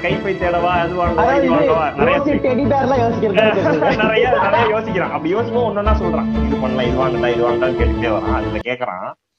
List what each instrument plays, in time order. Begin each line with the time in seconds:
Already playing: french horn section F3 E4, violin section E5
0.09 double bass section D2, cello section D3, viola section A3, violin section D4
0.40 double bass section D2, cello section D3, viola section A3, violin section E4
0.56 cello section D3, viola section A3, violin section D4
0.73 double bass section D2, cello section D3, viola section A3, violin section F4
1.04 double bass section D2, cello section D3, viola section A3, violin section D4
1.20 cello section D3, viola section A3, violin section F4
1.51 cello section D3, viola section A3, violin section D4
1.68 double bass section D2, cello section D3, viola section A3, violin section F4
1.98 double bass section A1, cello section A2, french horn section E3 C#4, viola section A3, violin section A3 C#5, taiko
2.31 double bass section A1, cello section A2, viola section A3, violin section C#4
2.47 cello section A2, viola section A3, violin section A3
2.62 double bass section A1, cello section A2, viola section A3, violin section E4
2.94 double bass section A1, cello section A2, violin section A3, viola section A3
3.11 cello section A2, viola section A3, violin section E4
3.42 cello section A2, viola section A3, violin section A3
3.59 double bass section A1, cello section A2, viola section A3, violin section E4
3.91 double bass section A1, cello section A2, violin section A3, viola section A3
4.23 double bass section A1, cello section A2, viola section A3, violin section C#4
4.38 cello section A2, violin section A3, viola section A3
4.54 double bass section A1, cello section A2, viola section A3, violin section E4
4.86 double bass section A1, cello section A2, violin section A3, viola section A3
5.03 cello section A2, viola section A3, violin section E4
5.35 cello section A2, violin section A3, viola section A3
5.52 double bass section A1, cello section A2, viola section A3, violin section E4
5.84 double bass section D2, cello section D3, violin section F4 D5, string section F4 A4 D5 E5, viola section A4, taiko
5.88 french horn section A3
6.00 cello section D3, violin section A4 E5, viola section A4
6.34 cello section D3, violin section F4 D5, viola section A4, taiko
6.50 double bass section D2, cello section D3, violin section A4 E5, viola section A4
6.66 cello section D3, viola section A4, violin section D5 F5
6.81 double bass section D2, cello section D3, violin section F4 D5, french horn section F4, viola section A4, taiko
7.00 cello section D3, violin section A4 E5, viola section A4
7.15 double bass section D2, cello section D3, viola section A4, violin section D5 F5
7.30 cello section D3, violin section F4 D5, viola section A4
7.46 double bass section D2, cello section D3, violin section A4 E5, viola section A4
7.63 cello section D3, viola section A4, violin section D5 F5
7.77 double bass section A1, cello section A2, french horn section E4, violin section E4 A4, string section E4 C#5, viola section A4, taiko
7.93 cello section A2, viola section A4, violin section A4 C#5
8.26 cello section A2, violin section E4 A4, viola section A4, taiko
8.42 double bass section A1, cello section A2, viola section A4, violin section A4 C#5
8.58 viola section A4, violin section C#5 E5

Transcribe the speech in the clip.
கைப்பை தேடவா அது வாங்கவா இது வாங்கவா நிறைய. நிறைய நிறைய யோசிக்கிறான். அப்படி யோசிக்கும் ஒன்னொன்னா சொல்றான். இது பண்ணலாம் இது வாங்கட்டா இது வாங்கட்டான்னு கேட்டுட்டே வரான். அதுல கேக்குறான்